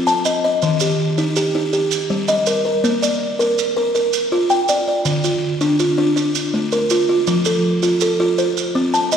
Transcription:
Already playing: C4
0.07 A5, maracas
0.25 D#5, maracas
0.44 D#5
0.62 D#3, maracas
0.80 G4, maracas
1.18 D#4, maracas
1.36 G4, maracas
1.55 D#4
1.73 G4, maracas
1.91 maracas
2.10 G3
2.28 D#5, maracas
2.46 A#4, maracas
2.65 A#4
2.84 A#3, maracas
3.02 D5, maracas
3.39 A#4, maracas
3.58 maracas
3.77 A#4
3.95 A#4, maracas
4.13 maracas
4.32 F4
4.50 G5, maracas
4.69 D5, maracas
4.88 D5
5.05 D3, maracas
5.24 F4, maracas
5.61 D4, maracas
5.79 F4, maracas
5.98 D4
6.16 D4, maracas
6.35 maracas
6.54 A3
6.72 A#4, maracas
6.90 F4, maracas
7.09 F4
7.27 F3, maracas
7.45 A4, maracas
7.83 F4, maracas
8.01 A4, maracas
8.20 F4
8.38 C5, maracas
8.57 maracas
8.75 C4
8.94 A5, maracas
9.12 D#5, maracas

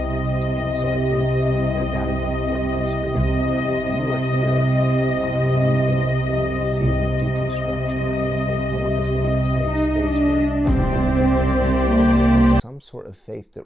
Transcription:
Already playing: C2 C3 D#5
3.14 C2 C3 D#5
6.83 C2 C3 D#5
9.70 D#4
10.03 D4
10.67 C2 C4 G4 C5 D5, impact
11.91 A#3
12.54 C4

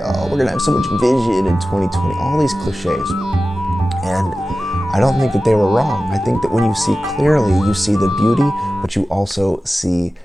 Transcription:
Already playing: G2 D3 G3 D5
0.04 G3
0.09 tabla tin, tabla ge
0.54 D6, tabla te
0.65 G3, tabla te
0.79 tabla ke
0.90 tabla te
1.01 B5, tabla na
1.25 G2
1.48 A5, tabla na, tabla ge
1.71 tabla te
1.87 D3
1.94 B5, tabla tin, tabla ge
2.40 tabla te
2.49 G3, tabla te
2.64 tabla ke
2.75 tabla te
2.87 D6, tabla te
2.98 D6, tabla te
3.10 G3 E6, tabla ke
3.21 B5, tabla te
3.33 G5, tabla na, tabla ge
3.45 A5
3.56 B5, tabla te
3.68 G2, tabla ge
3.79 A5, tabla tin, tabla ge
3.91 G5
4.02 A5, tabla na
4.13 B5
4.26 A5, tabla te
4.34 D3 G5, tabla te
4.48 B5, tabla ke
4.59 D6, tabla te
4.73 tabla tin, tabla ge
4.83 B5
4.95 G3 A5
5.07 G5
5.18 E5, tabla na
5.30 G5
5.42 B5
5.54 G3 A5
5.64 G5, tabla tin
5.77 A5
5.89 B5, tabla na
6.00 A5
6.12 G5, tabla te
6.17 G2
6.24 A5, tabla te
6.35 B5, tabla ke
6.46 A5, tabla te
6.58 G5, tabla na
6.69 A5
6.77 D3 B5, tabla na
6.93 A5
7.04 G5, tabla na
7.16 A5
7.26 D6, tabla ke
7.32 B5
7.38 G3
7.49 G5, tabla tin, tabla ge
7.61 E6
7.95 G3 D6, tabla te
8.07 tabla te
8.18 tabla ke
8.30 tabla te
8.40 B5, tabla na
8.60 G2

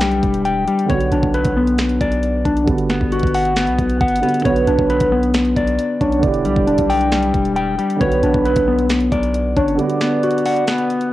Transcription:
Already playing: B1 D3 B3 D4 E4 G4 G5
0.01 G3, finger snap, snare, closed hi-hat
0.12 closed hi-hat
0.23 E1, kick, closed hi-hat
0.34 closed hi-hat
0.45 G5, closed hi-hat
0.68 G3, closed hi-hat
0.79 closed hi-hat
0.86 D3 B3
0.90 B1 C#5, kick, closed hi-hat
0.94 F#4
1.01 closed hi-hat
1.12 A#1 D4, closed hi-hat
1.23 B1, kick
1.34 B4, closed hi-hat
1.45 B1, kick, closed hi-hat
1.57 B3
1.67 closed hi-hat
1.78 finger snap, snare, closed hi-hat
1.89 closed hi-hat
2.01 B1 D5, kick, closed hi-hat
2.12 closed hi-hat
2.23 closed hi-hat
2.45 B1 D4, kick, closed hi-hat
2.57 closed hi-hat
2.64 G1 D3 G3, kick, closed hi-hat
2.69 B3 F#4
2.78 closed hi-hat
2.90 B3, finger snap, snare, closed hi-hat
3.01 G1, kick
3.12 F#4, closed hi-hat
3.19 G1, kick, closed hi-hat
3.27 closed hi-hat
3.34 F#5, open hi-hat
3.45 closed hi-hat
3.56 B3, finger snap, snare, closed hi-hat
3.67 B1, closed hi-hat
3.79 B1, kick, closed hi-hat
3.90 closed hi-hat
4.01 G1 F#5, kick, closed hi-hat
4.08 closed hi-hat
4.16 closed hi-hat
4.21 D3 G3 B3, closed hi-hat
4.25 F#4, closed hi-hat
4.34 closed hi-hat
4.40 D3, closed hi-hat
4.44 B1 B3 B4 C#5, kick, closed hi-hat
4.49 F#4
4.56 closed hi-hat
4.67 B1 D4, closed hi-hat
4.79 B1, kick
4.90 B4, closed hi-hat
5.00 B1, kick, closed hi-hat
5.12 B3
5.23 closed hi-hat
5.34 finger snap, snare, closed hi-hat
5.45 closed hi-hat
5.56 B1 D5, kick, closed hi-hat
5.67 closed hi-hat
5.79 closed hi-hat
6.01 B1 D4 C#5, kick, closed hi-hat
6.12 closed hi-hat
6.19 E1 D3 B3 D5, kick
6.23 E4, closed hi-hat
6.27 G4
6.34 closed hi-hat
6.45 B1 G3, closed hi-hat
6.56 E1, kick
6.67 D4, closed hi-hat
6.78 B1, kick, closed hi-hat
6.90 G5, open hi-hat
7.01 closed hi-hat
7.12 G3, finger snap, snare, closed hi-hat
7.23 closed hi-hat
7.34 E1, kick, closed hi-hat
7.45 closed hi-hat
7.56 G5, closed hi-hat
7.79 G3, closed hi-hat
7.90 closed hi-hat
7.97 D3 B3
8.01 B1 F#4 B4 C#5, kick, closed hi-hat
8.12 closed hi-hat
8.23 A#1 D4, closed hi-hat
8.34 B1, kick
8.45 B4, closed hi-hat
8.56 B1, kick, closed hi-hat
8.68 B3
8.79 closed hi-hat
8.90 finger snap, snare, closed hi-hat
9.01 closed hi-hat
9.12 B1 D5, kick, closed hi-hat
9.23 closed hi-hat
9.34 closed hi-hat
9.56 G1 D4 C#5, kick, closed hi-hat
9.68 closed hi-hat
9.75 D3 G3 D5, closed hi-hat
9.80 B3 F#4
9.90 closed hi-hat
10.01 B3, finger snap, snare, closed hi-hat
10.23 F#4, closed hi-hat
10.31 closed hi-hat
10.38 closed hi-hat
10.46 F#5, open hi-hat
10.56 closed hi-hat
10.67 B3, finger snap, snare, closed hi-hat
10.78 closed hi-hat
10.90 closed hi-hat
11.01 closed hi-hat

